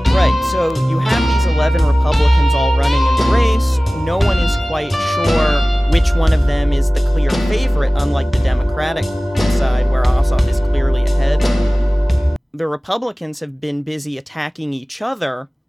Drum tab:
HH |x-xx-xx-xx-x|x-xx-xx-xx-x|x-xx-xx-xx-x|
SD |---o-----o--|---o-----o--|---o-----o--|
BD |o----oo-----|o----oo-----|o----oo----o|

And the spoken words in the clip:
Right. So you have these 11 Republicans all running in the race. No one is quite sure which one of them is the clear favorite, unlike the Democratic side, where Ossoff is clearly ahead. The Republicans have been busy attacking each other